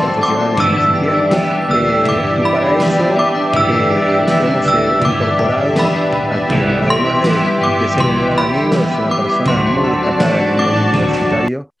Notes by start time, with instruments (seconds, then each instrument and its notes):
Already playing: fingered electric bass D2, clean electric guitar D3 F#3 A3 C4 F#4, analog synth pad A4 D5 A5 C6, nylon-string guitar E5 F#5, synth bell C6
0.02 clean electric guitar C4
0.21 clean electric guitar A3, nylon-string guitar F#5, synth bell D6
0.39 clean electric guitar C4
0.57 fingered electric bass G1, clean electric guitar G2 D3 E3 G3 B3 E4, analog synth pad G4 E5, synth bell E6, kick, ride
0.76 clean electric guitar D4
0.95 clean electric guitar G4
1.13 clean electric guitar D4
1.30 clean electric guitar E3 G3 B3, nylon-string guitar G5, snare, ride, tambourine
1.35 clean electric guitar E4
1.50 clean electric guitar D4
1.68 fingered electric bass D2, clean electric guitar B3, synth bell E6
1.87 clean electric guitar D4
2.02 fingered electric bass G1, clean electric guitar E3, kick
2.06 clean electric guitar G3 B3, synth bell D6, ride
2.13 clean electric guitar E4
2.23 clean electric guitar D4
2.42 clean electric guitar G4, synth bell B5
2.61 clean electric guitar D4
2.79 clean electric guitar B3, nylon-string guitar E5, snare, ride, tambourine
2.98 clean electric guitar D4
3.16 clean electric guitar B3, nylon-string guitar D5, synth bell D6
3.35 clean electric guitar D4
3.52 fingered electric bass G1, clean electric guitar G2 D3 E3 G3 B3 E4, kick, ride
3.56 synth bell E6
3.71 clean electric guitar D4
3.90 clean electric guitar G4
4.08 clean electric guitar D4
4.26 clean electric guitar E3 G3 B3, snare, ride, tambourine
4.31 clean electric guitar E4
4.45 clean electric guitar D4
4.64 fingered electric bass D2, clean electric guitar B3
4.68 synth bell E6
4.83 clean electric guitar D4
4.97 clean electric guitar E3
5.02 fingered electric bass G1, clean electric guitar E3 G3, nylon-string guitar B4, synth bell D6, kick, ride
5.06 clean electric guitar B3 E4
5.20 clean electric guitar D4
5.39 clean electric guitar G4, kick
5.57 clean electric guitar D4
5.75 clean electric guitar B3, synth bell B5, snare, ride, tambourine
5.94 clean electric guitar D4
6.13 clean electric guitar B3, kick
6.32 clean electric guitar D4
6.48 fingered electric bass C2, clean electric guitar C3 E3 G3 B3 E4, analog synth pad G4, nylon-string guitar A4, kick, ride
6.69 clean electric guitar E4, nylon-string guitar D5
6.87 clean electric guitar G4, synth bell C6
6.95 nylon-string guitar E5
7.05 clean electric guitar E4
7.23 clean electric guitar E3 G3 B3, snare, ride, tambourine
7.28 clean electric guitar E4
7.42 clean electric guitar E4
7.61 fingered electric bass G1, clean electric guitar B3, synth bell D6
7.79 clean electric guitar E4
7.94 fingered electric bass C2, clean electric guitar E3, kick
7.98 clean electric guitar G3, synth bell C6, ride
8.02 clean electric guitar B3 E4
8.17 clean electric guitar E4
8.35 clean electric guitar G4, synth bell B5
8.54 clean electric guitar E4
8.72 clean electric guitar B3, snare, ride, tambourine
8.91 clean electric guitar E4
9.09 clean electric guitar B3, synth bell D6
9.28 clean electric guitar E4
9.45 fingered electric bass D2, clean electric guitar D3 F#3 A3 C4 F#4, analog synth pad F#4 D5 A5, nylon-string guitar E5, synth bell C6, kick, ride
9.65 clean electric guitar D4
9.84 clean electric guitar A4
10.03 clean electric guitar D4
10.18 clean electric guitar D3 A3 C4, snare, ride, tambourine
10.22 clean electric guitar C4 F#4
10.38 clean electric guitar D4
10.57 fingered electric bass A1, clean electric guitar C4, synth bell D6
10.75 clean electric guitar D4
10.90 fingered electric bass D2, clean electric guitar D3 F#3, kick, snare
10.95 clean electric guitar A3
10.99 clean electric guitar C4 F#4
11.12 clean electric guitar D4, snare
11.31 clean electric guitar A4, high tom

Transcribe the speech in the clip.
profesionales incipientes. Eh, y para eso hemos incorporado a quien, además de de ser un gran amigo, es una persona muy destacada en el medio universitario,